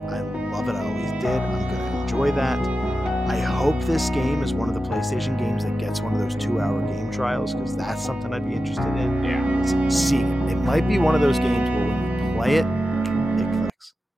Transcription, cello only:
0.00 0.36 B3 medium
0.34 0.82 D#4 medium
0.81 1.26 E4 medium
1.24 2.14 F#4 medium
2.15 3.08 G#4 medium
3.06 3.98 F#4 medium
3.97 4.45 D#4 medium
4.43 4.91 C#4 medium
4.91 5.77 B3 medium
5.89 6.39 B3 medium
6.37 6.87 C#4 medium
6.85 7.35 B3 medium
7.33 7.84 C#4 medium
7.82 8.31 D#4 medium
8.31 8.78 C#4 medium
8.80 10.65 C#4 loud
10.64 12.45 B3 loud
12.45 13.70 A3 loud

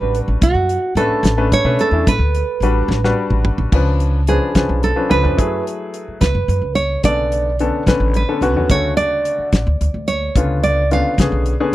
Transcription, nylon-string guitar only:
0.00 0.17 B4 medium
0.43 0.97 F#4 medium
0.97 1.48 A4 medium
1.53 1.81 C#5 medium
1.81 2.09 A4 medium
2.08 3.14 B4 medium
4.28 4.80 G#4 medium
4.84 5.10 A4 medium
5.11 5.62 B4 medium
6.21 6.73 B4 medium
6.75 7.03 C#5 medium
7.05 7.56 D5 medium
8.16 8.67 B4 medium
8.71 8.96 C#5 medium
8.97 9.49 D5 medium
10.08 10.59 C#5 medium
10.64 10.90 D5 medium
10.93 11.44 F5 medium

